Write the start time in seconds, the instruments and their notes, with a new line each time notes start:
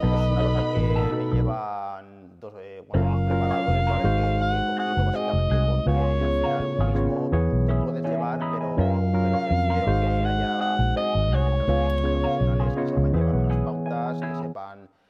Already playing: alto saxophone D#5
0.02 fingered electric bass B1, tine electric piano B2 B3 D#4 A4, clean electric guitar B3 D#4 A4, string section B4 B5
0.22 muted clean electric guitar stroke
0.38 tine electric piano B2 B3 D#4 A4, muted clean electric guitar stroke
0.59 clean electric guitar B3 D#4 B4
0.76 fingered electric bass A1, muted clean electric guitar stroke
0.96 clean electric guitar B3 D#4 A4
1.11 tine electric piano B2 B3 D#4 A4
1.32 fingered electric bass B1, muted clean electric guitar stroke
2.94 fingered electric bass F#1, tine electric piano F#3 C#4 F4 A#4, clean electric guitar C#4 F4 A#4, alto saxophone F5
3.14 muted clean electric guitar stroke
3.29 tine electric piano F#3 C#4 F4 A#4, muted clean electric guitar stroke
3.51 clean electric guitar C#4 F4 C#5
3.68 fingered electric bass F1, muted clean electric guitar stroke
3.87 clean electric guitar C#4 F4 A#4
4.04 fingered electric bass G#1, tine electric piano G#3 D#4 F#4 C5, muted clean electric guitar stroke
4.23 muted clean electric guitar stroke
4.40 alto saxophone F#5, muted clean electric guitar stroke
4.77 clean electric guitar C4 F#4 G#4, alto saxophone F#5
4.97 fingered electric bass F#1, muted clean electric guitar stroke
5.14 clean electric guitar C4 F#4 G#4, alto saxophone D#5
5.33 fingered electric bass F1, muted clean electric guitar stroke
5.50 fingered electric bass C2, clean electric guitar C4 F#4 G#4
5.70 muted clean electric guitar stroke
5.86 fingered electric bass C#2, tine electric piano C#3 B3 F4 C#5, clean electric guitar B3 F4 G#4, alto saxophone C#5
6.07 muted clean electric guitar stroke
6.21 tine electric piano C#3 B3 F4 C#5, muted clean electric guitar stroke
6.44 clean electric guitar B3 F4 A#4
6.60 muted fingered electric bass stroke, muted clean electric guitar stroke
6.79 fingered electric bass G#1, clean electric guitar B3 F4 G#4
6.95 tine electric piano C#3 B3 F4 C#5, muted clean electric guitar stroke
7.17 muted clean electric guitar stroke
7.32 fingered electric bass E2, tine electric piano E3 B3 G#4 C#5, muted clean electric guitar stroke
7.52 fingered electric bass B1
7.68 clean electric guitar C#4 E4 G#4, tine electric piano E5
7.88 muted clean electric guitar stroke
8.04 clean electric guitar C#4 E4 G#4, tine electric piano G#5
8.24 tine electric piano D#5 G#5, muted clean electric guitar stroke
8.41 clean electric guitar C#4 E4 G#4, tine electric piano E5 A#5 B5
8.61 tine electric piano D#5 G#5, muted clean electric guitar stroke
8.76 fingered electric bass F#2, tine electric piano F#3 C#4 F4 A#4, clean electric guitar C#4 F4 A#4
8.81 alto saxophone F5
8.98 muted clean electric guitar stroke
9.13 tine electric piano F#3 C#4 F4 A#4, muted clean electric guitar stroke
9.34 clean electric guitar C#4 F4 C#5
9.51 fingered electric bass F2, muted clean electric guitar stroke
9.70 clean electric guitar C#4 F4 A#4
9.86 fingered electric bass G#1, tine electric piano G#3 D#4 F#4 C5, muted clean electric guitar stroke
10.07 muted clean electric guitar stroke
10.23 alto saxophone F#5, muted clean electric guitar stroke
10.59 clean electric guitar C4 F#4 G#4, alto saxophone F#5
10.79 fingered electric bass A#1, muted clean electric guitar stroke
10.96 clean electric guitar C4 F#4 G#4, alto saxophone D#5
11.15 fingered electric bass G#1
11.32 fingered electric bass C2, clean electric guitar C4 F#4 G#4, alto saxophone C#5
11.52 muted clean electric guitar stroke
11.67 fingered electric bass C#2, tine electric piano C#3 B3 F4 C#5, clean electric guitar B3 F4 G#4
12.04 tine electric piano C#3 B3 F4 C#5, muted clean electric guitar stroke
12.24 clean electric guitar B3 F4 A#4
12.41 fingered electric bass B1, muted clean electric guitar stroke
12.60 clean electric guitar B3 F4 G#4
12.76 tine electric piano C#3 B3 F4 C#5 D#5
12.97 fingered electric bass C#2, muted clean electric guitar stroke
13.13 fingered electric bass E2, tine electric piano E3 B3 G#4 C5 E5, muted clean electric guitar stroke
13.21 tine electric piano C#5
13.33 fingered electric bass B1, tine electric piano F#5
13.50 clean electric guitar C#4 E4 G#4, tine electric piano G#5
13.69 muted clean electric guitar stroke
13.86 tine electric piano G#5, muted clean electric guitar stroke
14.06 muted clean electric guitar stroke
14.22 clean electric guitar C#4 E4 G#4
14.42 muted clean electric guitar stroke